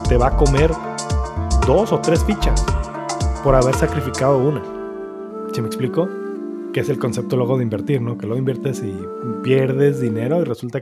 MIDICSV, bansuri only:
0, 0, Header, 1, 2, 480
1, 0, Start_track
1, 0, Tempo, 526316
1, 45, Time_signature, 4, 2, 24, 8
1, 9599, End_track
2, 0, Start_track
2, 0, Title_t, "Bansuri"
2, 0, Program_c, 0, 73
2, 3402, Note_on_c, 0, 70, 99
2, 3442, Note_on_c, 0, 69, 107
2, 3451, Note_off_c, 0, 70, 0
2, 3849, Note_off_c, 0, 69, 0
2, 3886, Note_on_c, 0, 67, 96
2, 4839, Note_on_c, 0, 69, 90
2, 4852, Note_off_c, 0, 67, 0
2, 5318, Note_on_c, 0, 66, 91
2, 5331, Note_off_c, 0, 69, 0
2, 5418, Note_off_c, 0, 66, 0
2, 5418, Note_on_c, 0, 67, 91
2, 5799, Note_on_c, 0, 65, 95
2, 5813, Note_off_c, 0, 67, 0
2, 6752, Note_off_c, 0, 65, 0
2, 6757, Note_on_c, 0, 62, 74
2, 7444, Note_off_c, 0, 62, 0
2, 7732, Note_on_c, 0, 65, 86
2, 7966, Note_on_c, 0, 67, 81
2, 7980, Note_off_c, 0, 65, 0
2, 8206, Note_on_c, 0, 69, 88
2, 8219, Note_off_c, 0, 67, 0
2, 8679, Note_off_c, 0, 69, 0
2, 8685, Note_on_c, 0, 70, 102
2, 9599, Note_off_c, 0, 70, 0
2, 9599, End_track
0, 0, End_of_file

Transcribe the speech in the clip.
te va a comer dos o tres fichas por haber sacrificado una. ¿Sí me explico? Que es el concepto luego de invertir, ¿no? Que luego inviertes y pierdes dinero y resulta